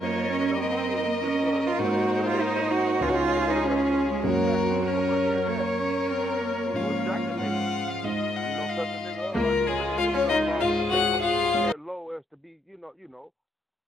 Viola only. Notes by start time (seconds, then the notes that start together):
Already playing: C#5
0.59 D#5
1.81 D#4
3.64 F4
4.25 F#4
4.86 A#4
5.47 C#5
6.09 A#4
6.74 F4
9.35 A#3
9.66 G#3
9.98 F4
10.14 C#4
10.29 D#4
10.60 F4
10.92 F#4
11.22 F4